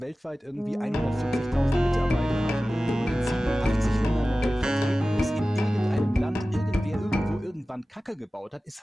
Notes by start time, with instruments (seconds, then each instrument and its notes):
0.56 trombone G#3
0.94 upright bass G#1, baritone saxophone A#2, grand piano D#3 D#4, trombone A#3, high bongo, high conga
1.13 baritone saxophone B2, trombone B3, high bongo, high conga
1.33 grand piano F#3 F#4, high bongo, high conga, claves
1.52 upright bass F1, baritone saxophone C#3, trombone C#4, grand piano D#4 D#5, high bongo, high conga
1.72 baritone saxophone F3, trombone F4, high bongo, high conga
1.91 grand piano C4 C5, high bongo, high conga
2.10 upright bass A#1, baritone saxophone D#3, grand piano D#4 D#5, trombone D#4, high bongo, low bongo, high conga, claves
2.30 grand piano G#3 G#4, high conga
2.49 baritone saxophone C#3, trombone C#4, high bongo, claves
2.62 baritone saxophone A2, trombone A3
2.69 baritone saxophone A#2, grand piano E3 E4, trombone A#3, high bongo, high conga
2.88 grand piano G#3 G#4, high bongo, high conga
3.06 upright bass A1, baritone saxophone B2, grand piano E3 E4, trombone B3, high bongo, high conga, claves
3.27 high bongo, high conga
3.45 upright bass A1, grand piano C#4 C#5, high bongo, high conga
3.64 upright bass G#1, baritone saxophone A2, trombone A3, high bongo, low bongo, high conga, claves
3.84 grand piano G#3 G#4, high conga
4.04 baritone saxophone A#2, grand piano D#3 D#4, trombone A#3, high bongo
4.24 baritone saxophone B2, trombone B3, high bongo, high conga
4.42 grand piano F#3 F#4, high bongo, high conga, claves
4.61 upright bass G#2, baritone saxophone C#3, trombone C#4, grand piano D#4 D#5, high bongo, high conga
4.82 high bongo, high conga
5.00 baritone saxophone D#3, grand piano G#3 G#4, trombone D#4, high bongo, high conga
5.18 upright bass G#2, grand piano D#4 D#5, high bongo, low bongo, high conga, claves
5.38 baritone saxophone G#2, grand piano G#3 G#4, trombone G#3, high conga
5.58 high bongo, claves
5.78 grand piano F#3 F#4, high bongo, high conga
5.96 grand piano G#3 G#4, high bongo, high conga
6.15 upright bass G#2, grand piano F#3 F#4, high bongo, high conga, claves
6.35 high bongo, low conga
6.54 grand piano D#4 D#5, high bongo, low conga
6.73 upright bass G#2, high bongo, low bongo, low conga, claves
6.93 grand piano G#3 G#4, low conga
7.12 upright bass G#1, grand piano G#3 D#4 F#4 G#4 A#4 B4, low bongo, low conga, claves